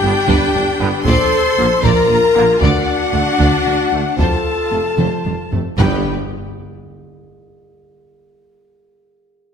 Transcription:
Already playing: G2 D4 G4 G5
0.02 G1 G2 D3 B3 G4
0.28 G1 G2 B4, taiko
0.54 G1 G2 D4
0.80 G1 G2 D3 B3 G4
1.05 A#1 A#2 A4 C5 D5 C6, taiko
1.57 A#1 A#2 D3 A#3 A#4
1.82 A#1 A#2 F4 A#4 D5 A#5, taiko
2.09 A#1 A#2 F4
2.35 A#1 A#2 D3 A#3 A#4, taiko rim
2.60 D2 D4 F#4 D5 F#5, taiko
2.88 taiko rim
3.12 D2 D3 A3 A4
3.39 D2 D5, taiko
3.66 D2 F#4
3.92 D2 D3 A3 A4
4.18 F1 F2 F4 A4 C5 A5, taiko
4.71 F1 F2 C3 A3 A4
4.98 F1 F2 C5, taiko mid
5.24 F1 F2 F4, taiko mid
5.51 F1 F2 C3 A3 A4, taiko low
5.78 G1 G2 D3 B3 G4 B4 G5, taiko low, impact

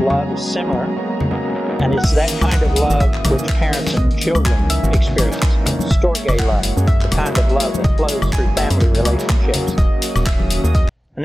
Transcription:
Already playing: F#3 G#3 B3 C#4 F#4 G#4 C#5 A#5
0.10 C#5 A#5, low conga
0.58 F#3 G#3 A#3 B3 C#4
0.73 high conga
0.96 F#3 G#3 A#3 B3 F#4
1.20 low conga
1.31 F#3 G#3 A#3 B3 C#4, high conga
1.55 F#3 G#3 A#3 B3 C#4
1.68 F#3 G#3 A#3 B3 D#4
1.79 low conga
1.93 high conga
1.97 F#5
2.03 C#2 D#3 E3 G#3 A#3 C#4 E5 D#6, kick, closed hi-hat, crash, shaker
2.28 snare, closed hi-hat, open hi-hat, shaker
2.41 C#2, snare, high woodblock, shaker
2.52 E3 A#3 C#4 D#4 F#5, kick, snare, clap, open hi-hat
2.65 high conga
2.76 closed hi-hat, open hi-hat, shaker
2.89 G#1 E3 A#3 C#4 F#4, shaker
3.00 E5, kick, closed hi-hat, shaker
3.14 clap
3.24 A#1 E3 A#3 C#4 D#4, snare, closed hi-hat, open hi-hat, high conga, low conga, high woodblock, shaker
3.37 D#3 E3 A#3 C#4, shaker
3.49 E5, kick, snare, clap, closed hi-hat, shaker
3.62 closed hi-hat
3.73 snare, open hi-hat, shaker
3.87 snare, open hi-hat, high conga, shaker
3.97 C#2 C#5 D#5, kick, closed hi-hat, low conga, shaker
4.11 closed hi-hat
4.21 closed hi-hat, open hi-hat, shaker
4.35 C#2, high woodblock, shaker
4.45 E3 A#3 C#4 G#5, kick, snare, clap, closed hi-hat, shaker
4.59 high conga
4.70 E5, closed hi-hat, open hi-hat, shaker
4.83 G#1 E3 A#3 C#4 F#4, shaker
4.94 kick, clap, closed hi-hat, shaker
5.07 snare, low conga
5.18 G#1 E3 A#3 C#4 D#4, closed hi-hat, open hi-hat, high conga, high woodblock, shaker
5.31 E3 A#3 C#4 D#4, snare, shaker
5.42 kick, snare, clap, closed hi-hat, shaker
5.66 closed hi-hat, open hi-hat, low conga, shaker
5.79 high conga, shaker
5.91 F#1 A#3 G#4 E5, kick, closed hi-hat, shaker
6.15 snare, closed hi-hat, open hi-hat, shaker
6.28 F#1, snare, high woodblock, shaker
6.39 F#3 G#3 A#3 E4 F#5, kick, snare, clap, open hi-hat
6.52 high conga
6.63 closed hi-hat, open hi-hat, shaker
6.76 F#2 F#3 G#3 A#3 G#4, shaker
6.87 E5, kick, closed hi-hat, shaker
7.01 clap
7.11 E1 F#3 G#3 A#3 E4, snare, closed hi-hat, open hi-hat, high conga, low conga, high woodblock, shaker
7.24 F#3 G#3 A#3 E4, shaker
7.36 E5, kick, snare, clap, closed hi-hat
7.49 closed hi-hat
7.60 closed hi-hat, open hi-hat, shaker
7.74 high conga, shaker
7.84 F#1 D#5, kick, closed hi-hat, low conga, shaker
7.98 closed hi-hat
8.08 closed hi-hat, open hi-hat, shaker
8.22 F#1, high woodblock, shaker
8.32 F#3 G#3 A#3 E4 G#5, kick, snare, clap, closed hi-hat
8.46 high conga
8.57 E5, closed hi-hat, open hi-hat, shaker
8.70 F#2 F#3 G#3 A#3 G#4, open hi-hat, shaker
8.81 kick, clap, closed hi-hat, shaker
8.95 snare, open hi-hat, low conga
9.05 C#2 F#3 G#3 A#3 E4, closed hi-hat, open hi-hat, high conga, high woodblock, shaker
9.19 snare, shaker
9.29 F#3 G#3, kick, snare, clap, closed hi-hat, shaker
9.42 F#3 A#3 C#4 F#4
9.54 C#4 F#4 D#6, closed hi-hat, open hi-hat, low conga, shaker
9.68 high conga, shaker
9.78 D#1 D#5, kick, closed hi-hat, shaker
10.02 snare, closed hi-hat, open hi-hat, shaker
10.15 D#1, snare, high woodblock, shaker
10.26 D#3 E5, kick, snare, clap, open hi-hat, shaker
10.40 high conga
10.50 closed hi-hat, open hi-hat, shaker
10.64 D#2 F#3 A#3 C#4 G#4, shaker
10.75 D#5, kick, closed hi-hat, shaker

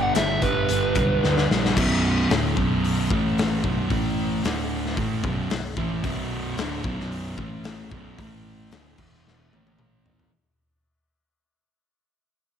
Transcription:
Already playing: G1 G2 D3 G3
0.03 F#5
0.15 G1 G2 D3 G3 E5, snare, closed hi-hat
0.42 G1 G2 D3 G3 B4, kick, closed hi-hat
0.69 G1 G2 D3 G3, closed hi-hat
0.95 B1 G2 D3 G3, kick, closed hi-hat
1.24 D2 G2 D3 G3, snare
1.37 snare
1.50 A#1 G2 D3 G3, snare
1.65 snare
1.76 B0 B1 F#2 B2, kick, crash
2.30 D1 D2 A2 D3, snare, open hi-hat
2.57 B0 B1 F#2 B2, kick
2.84 open hi-hat
3.10 A1 A2 E3 A3, kick
3.38 snare, open hi-hat
3.63 B0 B1 F#2 B2, kick
3.90 A1 A2 E3 A3, kick, open hi-hat
4.44 D1 D2 A2 D3, snare, open hi-hat
4.86 snare
4.97 A1 A2 E3 A3, kick, open hi-hat
5.24 B0 B1 F#2 B2, kick
5.50 B0 B1 F#2, snare, open hi-hat
5.76 A1 A2 E3 A3, kick
6.04 B0 B1 F#2 B2, kick, open hi-hat
6.57 D1 D2 A2 D3, snare, open hi-hat
6.84 B0 B1 F#2 B2, kick
7.00 snare
7.12 open hi-hat
7.38 A1 A2 E3 A3, kick
7.64 snare, open hi-hat
7.91 B0 B1 F#2 B2, kick
8.18 A1 A2 E3 A3, kick, open hi-hat
8.70 D1 D2 A2 D3, snare, open hi-hat
8.98 E1 E2 B2 E3, kick, crash
9.14 snare
9.27 snare
9.50 A1 A2 E3 A3, high tom
9.67 high tom
9.79 mid tom
10.06 floor tom
10.19 floor tom

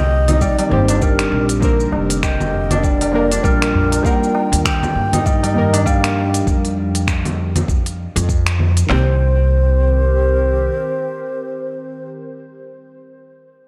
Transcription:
Already playing: C2 D#3 A#3 C4 D#4 F4 G4 A#4 D#5
0.09 G4
0.28 D#4, open hi-hat, tabla tin, low conga, cabasa
0.41 G3 D5, kick, cabasa
0.58 G3, open hi-hat, tabla na, tabla tin, cabasa
0.69 G1 D#3 A#3 C4 G4 C5, tabla ge
0.88 D4, open hi-hat, tabla na, tabla tin, cabasa
0.96 C5
1.02 G3 A#4, kick, cabasa
1.19 finger snap, open hi-hat, cabasa
1.32 A#1, tabla tin
1.49 open hi-hat, cabasa
1.60 D3 F3 A#3 C4, kick, cabasa
1.64 A#4
1.80 cabasa
1.91 F1 A#3, tabla na, tabla tin
2.10 open hi-hat, cabasa
2.22 G4 D#5, finger snap, kick, cabasa
2.40 low conga, cabasa
2.53 tabla ge
2.71 D4 F4, open hi-hat, tabla tin, low conga, cabasa
2.83 G3 D5, kick, cabasa
3.01 G3, open hi-hat, tabla na, cabasa
3.11 F3 A#3 D4, tabla na, tabla tin
3.15 A#4
3.32 D4, open hi-hat, cabasa
3.44 A#1 G3 A#4, kick, cabasa
3.61 finger snap, open hi-hat, tabla tin, cabasa
3.74 tabla ge
3.92 open hi-hat, tabla na, cabasa
4.02 D#3 G3 A#3 C4 D#4 A#4 F#5, kick, cabasa
4.15 G5
4.23 cabasa
4.35 tabla na, tabla tin
4.52 D#2, open hi-hat, cabasa
4.65 G4 G5, finger snap, kick, cabasa
4.83 low conga, cabasa
4.95 G2
5.12 D#4 G4, open hi-hat, tabla tin, low conga, cabasa
5.25 G3 D#5, kick, cabasa
5.43 G3, open hi-hat, tabla na, tabla tin, cabasa
5.54 D#3 G3 A#3, tabla ge
5.58 A#4
5.73 D4, open hi-hat, tabla na, tabla tin, cabasa
5.86 G3 F5, kick, cabasa
6.04 finger snap, open hi-hat, cabasa
6.17 tabla tin
6.34 open hi-hat, cabasa
6.47 F2, kick, cabasa
6.65 open hi-hat, cabasa
6.95 open hi-hat, cabasa
7.08 finger snap, kick, cabasa
7.25 open hi-hat, low conga, cabasa
7.56 open hi-hat, low conga, cabasa
7.68 F2, kick, cabasa
7.86 open hi-hat, cabasa
8.16 F2, open hi-hat, cabasa
8.29 kick, cabasa
8.47 finger snap, open hi-hat, cabasa
8.59 low conga
8.77 open hi-hat, cabasa
8.86 C2 D#3 A#3 C4 C5, snare, clap
8.91 C4 G4
9.00 C4
9.09 G4
9.16 A#4

